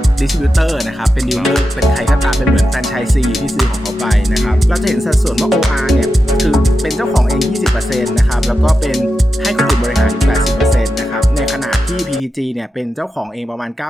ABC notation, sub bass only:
X:1
M:4/4
L:1/16
Q:"Swing 16ths" 1/4=118
K:F#m
V:1 name="Sub bass" clef=bass
F,,,3 C,, z8 z2 C,, z | F,,,3 C,, z12 | F,,,3 C,, z8 z2 C,, z | F,,,3 C,, z12 |
F,,,3 C,, z8 z2 C,, z | F,,,3 C,, z12 |]